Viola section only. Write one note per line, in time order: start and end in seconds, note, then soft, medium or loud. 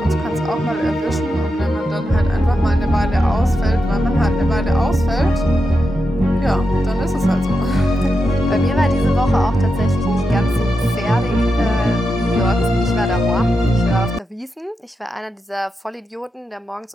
0.00 1.87 A#4 soft
0.05 0.29 F#4 soft
0.31 0.39 F4 soft
0.56 0.64 F#4 soft
0.82 0.90 D#4 soft
1.07 1.31 F#4 soft
1.34 1.42 F4 soft
1.59 1.67 F#4 soft
2.11 2.34 C#4 soft
2.11 6.17 A#4 soft
2.36 2.44 C4 soft
2.61 2.69 C#4 soft
2.88 2.96 A#3 soft
3.13 3.37 C#4 soft
3.39 3.47 C4 soft
3.64 3.72 C#4 soft
4.16 4.40 C#4 soft
4.42 4.50 C4 soft
4.67 4.75 C#4 soft
4.93 5.01 A#3 soft
5.19 5.42 C#4 medium
5.45 5.53 C4 soft
5.70 5.78 C#4 soft
6.21 6.45 C#4 soft
6.21 10.31 F#4 soft
6.47 6.55 C4 soft
6.74 6.82 C#4 soft
6.99 7.07 A#3 soft
7.23 7.47 C#4 medium
7.49 7.57 C4 soft
7.75 7.83 C#4 soft
8.27 8.50 C#4 medium
8.53 8.61 C4 soft
8.77 8.85 C#4 soft
9.03 9.11 A#3 soft
9.28 9.52 C#4 medium
9.54 9.62 C4 medium
9.79 9.87 C#4 soft
10.30 10.55 A#3 medium
10.30 14.19 F4 medium
10.57 10.65 G#3 soft
10.82 10.90 A#3 soft
11.07 11.15 F3 soft
11.33 11.57 A#3 medium
11.59 11.67 G#3 soft
11.85 11.93 A#3 soft
12.36 12.60 A#3 medium
12.62 12.70 G#3 soft
12.87 12.95 A#3 soft
13.12 13.20 F3 soft
13.38 13.62 A#3 medium
13.64 13.72 G#3 medium
13.90 13.98 A#3 soft